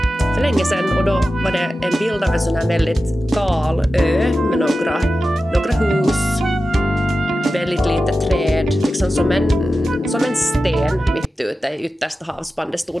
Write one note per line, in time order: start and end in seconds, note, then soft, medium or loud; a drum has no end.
0.00 0.19 E3 medium
0.00 0.19 G#3 medium
0.00 0.20 B3 medium
0.00 0.21 D4 medium
0.00 0.90 F4 medium
0.00 0.58 B4 medium
0.00 kick medium
0.19 0.37 G#1 medium
0.19 0.86 E3 medium
0.19 0.88 G#3 medium
0.19 0.88 B3 medium
0.19 0.89 D4 medium
0.19 0.89 E4 medium
0.19 kick medium
0.19 closed hi-hat medium
0.41 0.69 E2 medium
0.53 snare loud
0.53 closed hi-hat medium
0.57 1.12 D5 medium
0.76 snare soft
0.87 1.48 A1 medium
0.87 1.99 E3 medium
0.87 2.00 A3 medium
0.87 2.00 B3 medium
0.87 2.00 C4 medium
0.87 2.00 G4 medium
0.87 closed hi-hat medium
1.11 1.27 C5 medium
1.22 kick loud
1.22 closed hi-hat medium
1.26 1.78 B4 medium
1.44 snare soft
1.57 closed hi-hat medium
1.79 2.43 B4 medium
1.79 muted fretless electric bass stroke soft
1.91 snare loud
1.91 closed hi-hat medium
2.13 muted fretless electric bass stroke soft
2.25 2.57 A1 medium
2.25 3.37 E3 medium
2.25 3.37 A3 medium
2.25 3.38 B3 medium
2.25 3.38 C4 medium
2.25 3.38 A4 medium
2.25 kick medium
2.25 closed hi-hat medium
2.61 2.91 A2 medium
2.61 closed hi-hat medium
2.79 kick medium
2.95 3.42 A1 medium
2.95 kick medium
2.95 closed hi-hat medium
3.29 snare loud
3.29 closed hi-hat medium
3.48 3.66 A1 medium
3.48 kick medium
3.48 snare soft
3.63 4.00 C2 medium
3.63 closed hi-hat medium
3.84 kick medium
3.98 4.45 D2 medium
3.98 5.10 A3 loud
3.98 5.10 B3 medium
3.98 4.13 D4 medium
3.98 5.11 D4 medium
3.98 5.09 E4 loud
3.98 5.11 F4 loud
3.98 kick loud
3.98 closed hi-hat medium
4.20 snare soft
4.33 4.57 C5 medium
4.33 muted clean electric guitar stroke soft
4.33 closed hi-hat medium
4.53 4.64 B3 medium
4.53 5.22 B4 medium
4.53 muted fretless electric bass stroke soft
4.67 muted clean electric guitar stroke soft
4.67 snare medium
4.67 closed hi-hat medium
4.89 muted fretless electric bass stroke soft
5.00 5.49 E2 medium
5.00 5.17 D4 medium
5.00 kick medium
5.00 closed hi-hat medium
5.22 5.33 F4 medium
5.22 5.40 D5 medium
5.22 snare soft
5.36 5.74 E5 medium
5.36 closed hi-hat medium
5.55 5.67 F4 medium
5.55 kick medium
5.70 5.89 D2 medium
5.70 6.05 E3 medium
5.70 6.05 A3 medium
5.70 6.06 B3 medium
5.70 6.06 D4 medium
5.70 6.06 F5 medium
5.70 muted clean electric guitar stroke soft
5.70 kick medium
5.70 closed hi-hat medium
5.91 6.05 D3 medium
5.91 6.02 D4 medium
6.04 6.66 G#1 medium
6.04 6.62 D#3 medium
6.04 6.62 G#3 medium
6.04 6.62 A#3 medium
6.04 6.63 C4 medium
6.04 6.63 F#4 medium
6.04 6.43 F5 medium
6.04 snare loud
6.04 closed hi-hat medium
6.27 snare soft
6.39 6.54 F4 medium
6.39 6.62 F#5 loud
6.39 open hi-hat soft
6.61 7.98 F5 medium
6.73 7.21 G1 medium
6.73 7.58 D3 medium
6.73 7.59 G3 medium
6.73 7.59 A3 medium
6.73 7.59 B3 medium
6.73 7.60 F4 medium
6.73 6.89 G4 medium
6.73 kick loud
6.73 closed hi-hat medium
6.96 snare soft
7.09 muted clean electric guitar stroke soft
7.09 closed hi-hat medium
7.29 7.40 F4 medium
7.29 muted fretless electric bass stroke soft
7.43 7.58 D4 medium
7.43 snare medium
7.43 closed hi-hat medium
7.65 muted fretless electric bass stroke soft
7.77 8.25 G1 medium
7.77 8.89 D3 medium
7.77 8.89 G3 medium
7.77 8.90 A3 medium
7.77 8.90 B3 medium
7.77 7.86 F#4 medium
7.77 muted clean electric guitar stroke soft
7.77 kick medium
7.77 closed hi-hat medium
7.86 8.93 G4 medium
7.98 8.09 F4 medium
8.12 closed hi-hat medium
8.31 8.43 F4 medium
8.31 kick medium
8.47 8.65 G1 medium
8.47 muted clean electric guitar stroke soft
8.47 kick medium
8.47 closed hi-hat medium
8.68 8.81 G2 medium
8.68 8.78 D4 medium
8.80 muted clean electric guitar stroke soft
8.80 muted fretless electric bass stroke soft
8.80 snare loud
8.80 closed hi-hat medium
9.00 9.14 G1 medium
9.00 kick medium
9.00 snare soft
9.15 10.27 D3 medium
9.15 10.27 F3 medium
9.15 10.28 G#3 medium
9.15 10.28 B3 medium
9.15 10.28 E4 medium
9.15 9.31 F4 medium
9.15 closed hi-hat medium
9.19 9.93 E1 medium
9.37 9.47 D4 medium
9.49 9.65 E4 medium
9.49 kick loud
9.49 closed hi-hat medium
9.72 snare soft
9.85 9.96 B4 medium
9.85 muted clean electric guitar stroke soft
9.85 closed hi-hat medium
10.05 10.16 B3 medium
10.05 10.70 A4 medium
10.05 muted fretless electric bass stroke soft
10.19 muted clean electric guitar stroke soft
10.19 snare medium
10.19 closed hi-hat medium
10.41 muted fretless electric bass stroke soft
10.52 11.01 B1 medium
10.52 10.68 D4 medium
10.52 kick medium
10.52 closed hi-hat medium
10.73 10.84 E4 medium
10.73 10.93 A4 medium
10.73 snare soft
10.88 11.24 B4 medium
10.88 closed hi-hat medium
11.07 11.19 E4 medium
11.07 kick medium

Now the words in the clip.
för länge sedan. Och då var det en bild av en sån här väldigt kal ö med några, några hus, väldigt lite träd, liksom som en, som en sten mitt ute i yttersta havsbandet stod